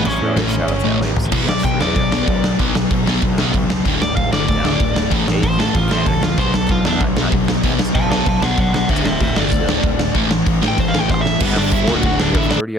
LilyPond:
<<
  \new Staff \with { instrumentName = "Overdriven electric guitar" } { \time 4/4 \key b \minor \tempo 4 = 191 <cis' cis''>2. r4 | r8 d''8 g''8 d''8 d''2 | r1 | r8 d''8 f''8 d''8 d''2 |
r4 c''8 a'8 f'8 c''8 a'8 f'8 | c''8 a'8 f'8 d'8 r2 | r4 <f'' a''>8 <f'' a''>8 <f'' a''>8 <d'' fis''>8 <d'' fis''>8 <d'' fis''>8 | <c'' e''>8 <c'' e''>8 <c'' e''>8 d''2~ d''8 |
r4 \tuplet 3/2 { r4 g''8 c''8 f''8 g''8 c''8 e''4 } | <b b'>8 <d' d''>8 <e' e''>8 <fis' fis''>8 <fis' fis''>8 <d' d''>8 <e' e''>8 <d' d''>8 | }
  \new Staff \with { instrumentName = "Distorted electric guitar" } { \clef bass \time 4/4 \key b \minor r4 <a, e a>8 r4 <a, e a>8 r4 | <b, fis b>8 <b, fis>8 <b, fis>8 <b, fis b>8 <b, fis>8 <b, fis b>8 <b, fis>8 <b, fis>8 | <b, fis b>8 <b, fis>8 <b, fis>8 <b, fis b>8 <b, fis>8 <b, fis b>8 <b, fis>8 <b, fis>8 | <d, a, d>8 <d, a,>8 <d, a,>8 <d, a, d>8 <d, a,>8 <d, a, d>8 <d, a,>8 <d, a,>8 |
<a, e a>8 <a, e>8 <a, e>8 <a, e a>8 <a, e>8 <a, e a>8 <a, e>8 <a, e>8 | <b, fis b>8 <b, fis>8 <b, fis>8 <b, fis b>8 <b, fis>8 <b, fis b>8 <b, fis>8 <b, fis>8 | <b, fis b>8 <b, fis>8 <b, fis>8 <b, fis b>8 <b, fis>8 <b, fis b>8 <b, fis>8 <b, fis>8 | <d, a, d>8 <d, a,>8 <d, a,>8 <d, a, d>8 <d, a,>8 <d, a, d>8 <d, a,>8 <d, a,>8 |
<a, e a>8 <a, e>8 <a, e>8 <a, e a>8 <a, e>8 <a, e a>8 <a, e>8 <a, e>8 | <g, d g>4. <d, a, d>2 <d, a, d>8 | }
  \new Staff \with { instrumentName = "Distorted electric guitar" } { \clef bass \time 4/4 \key b \minor r4 <a, e a>8 r4 <a, e a>8 r4 | <b, fis b>8 <b, fis>8 <b, fis>8 <b, fis b>8 <b, fis>8 <b, fis b>8 <b, fis>8 <b, fis>8 | <b, fis b>8 <b, fis>8 <b, fis>8 <b, fis b>8 <b, fis>8 <b, fis b>8 <b, fis>8 <b, fis>8 | <d, a, d>8 <d, a,>8 <d, a,>8 <d, a, d>8 <d, a,>8 <d, a, d>8 <d, a,>8 <d, a,>8 |
<a, e a>8 <a, e>8 <a, e>8 <a, e a>8 <a, e>8 <a, e a>8 <a, e>8 <a, e>8 | <b, fis b>8 <b, fis>8 <b, fis>8 <b, fis b>8 <b, fis>8 <b, fis b>8 <b, fis>8 <b, fis>8 | <b, fis b>8 <b, fis>8 <b, fis>8 <b, fis b>8 <b, fis>8 <b, fis b>8 <b, fis>8 <b, fis>8 | <d, a, d>8 <d, a,>8 <d, a,>8 <d, a, d>8 <d, a,>8 <d, a, d>8 <d, a,>8 <d, a,>8 |
<a, e a>8 <a, e>8 <a, e>8 <a, e a>8 <a, e>8 <a, e a>8 <a, e>8 <a, e>8 | <g, d g>4. <d, a, d>2~ <d, a, d>8 | }
  \new Staff \with { instrumentName = "Picked electric bass" } { \clef bass \time 4/4 \key b \minor a,,8 a,8 a,,4 g,,8 a,,8 a,,8 a,,8 | b,,8 b,,8 b,,8 e,8 b,,4 b,,4 | b,,4 b,,4 b,,8 b,,8 cis,4 | d,,8 d,,8 d,,8 g,,8 d,,4 d,,4 |
a,,4 a,,4 a,,8 a,,8 cis,4 | b,,8 b,,8 b,,8 e,8 b,,4 b,,4 | b,,4 b,,4 b,,8 b,,8 b,,4 | d,,8 d,,8 d,,8 g,,8 d,,4 d,,4 |
a,,4 a,,4 a,,8 a,,8 a,,4 | g,,8 g,,8 g,,8 d,,8 d,,8 d,,8 a,,4 | }
  \new DrumStaff \with { instrumentName = "Drums" } \drummode { \time 4/4 cymr4 <cymr sn>4 cymr4 sn8 tomfh8 | <cymc bd>8 sn8 <cymc bd>8 sn8 <cymc bd>8 sn8 <cymc bd>8 sn8 | <cymc bd>8 sn8 <cymc bd>8 sn8 <cymc bd>8 sn8 <cymc bd>8 sn8 | <cymc bd>8 sn8 <cymc bd>8 sn8 <cymc bd>8 sn8 <cymc bd>8 sn8 |
<cymc bd>8 sn8 <cymc bd>8 sn8 <cymc bd>8 sn8 <cymc bd>8 sn8 | <cymc bd>8 sn8 <cymc bd>8 sn8 <cymc bd>8 sn8 <cymc bd>8 sn8 | <cymc bd>8 sn8 <cymc bd>8 sn8 <cymc bd>8 sn8 <cymc bd>8 sn8 | <cymc bd>8 sn8 <cymc bd>8 sn8 <cymc bd>8 sn8 <cymc bd>8 sn8 |
<cymc bd>8 sn8 <cymc bd>8 sn8 <cymc bd>8 sn8 <bd sn>8 sn8 | <cymc bd>8 sn8 <bd cymr>8 sn8 <bd cymr>8 sn8 <bd cymr>8 sn8 | }
>>